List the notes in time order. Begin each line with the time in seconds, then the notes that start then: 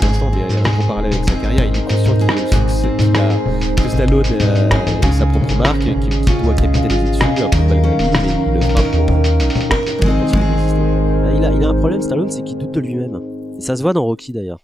0.02 G#1 G#2 G#3 G#4, kick, open hi-hat, shaker
0.08 shaker
0.13 shaker
0.19 shaker
0.33 C4
0.39 D#4 A#4
0.49 G#2, open hi-hat, shaker
0.57 open hi-hat
0.64 G#4, cross-stick, open hi-hat, low conga
0.73 open hi-hat
0.80 open hi-hat, shaker
0.96 D#1
1.12 open hi-hat, low conga, shaker
1.27 C4 D#4 G#4, kick, open hi-hat, shaker
1.31 C5
1.43 G#1, shaker
1.58 kick, low conga
1.74 open hi-hat, shaker
1.89 G#2 D#4, open hi-hat, shaker
2.06 open hi-hat, low conga, shaker
2.21 G#4
2.29 cross-stick
2.37 open hi-hat, shaker
2.52 G#1 G#2 G#4, kick, open hi-hat, low conga, shaker
2.68 shaker
2.83 C4
2.99 G#2, open hi-hat, low conga, shaker
3.15 G#4, cross-stick, open hi-hat, shaker
3.30 open hi-hat, shaker
3.46 D#1, low conga
3.61 open hi-hat, shaker
3.77 C4 D#4 G#4, kick, open hi-hat, shaker
3.93 G#1, low conga, shaker
4.08 kick
4.24 open hi-hat, shaker
4.40 G#2 D#4, open hi-hat, low conga, shaker
4.55 open hi-hat, shaker
4.71 G#4, kick, cross-stick
4.87 open hi-hat, low conga, shaker
5.02 C#2 C#3 C#4 G#4, kick, open hi-hat, shaker
5.18 shaker
5.33 C#4
5.41 G#4, low conga
5.49 G#1, open hi-hat, shaker
5.65 G#4, cross-stick, open hi-hat, shaker
5.76 D#5
5.81 open hi-hat
5.88 low conga
5.96 G#1
6.11 open hi-hat, shaker
6.15 F5
6.27 C#4 F4 G#4, kick, open hi-hat, low conga, shaker
6.43 C#2, shaker
6.58 kick
6.74 open hi-hat, low conga, shaker
6.90 G#1 F4, open hi-hat, shaker
7.06 shaker
7.21 G#4, cross-stick, open hi-hat, low conga
7.36 open hi-hat, shaker
7.52 D#2 D#3 D#4 A#4, kick, open hi-hat, shaker
7.68 shaker
7.84 C#4
7.94 A#4
7.99 D#1, open hi-hat, shaker
8.03 shaker
8.07 shaker
8.12 A#4, cross-stick, open hi-hat, low conga, shaker
8.15 shaker
8.19 shaker
8.23 G5, shaker
8.27 open hi-hat, shaker
8.31 shaker
8.46 A#1
8.61 open hi-hat, low conga, shaker
8.69 open hi-hat
8.77 C#4 D#4 A#4, kick, open hi-hat, shaker
8.85 open hi-hat
8.93 D#2, open hi-hat, shaker
9.08 kick, low conga
9.24 open hi-hat, shaker
9.40 A#1 D#4, open hi-hat, shaker
9.50 open hi-hat
9.55 open hi-hat, low conga, shaker
9.61 open hi-hat
9.71 A#4, kick, cross-stick
9.87 open hi-hat, shaker
9.99 G#1 G#2 D#3 G#3, kick
10.04 G#3 C4
10.08 D#4 G#4
10.21 A#4
10.29 G#2 D#3 C5
10.33 G#1 G#3 C4, kick
10.39 D#4 G#4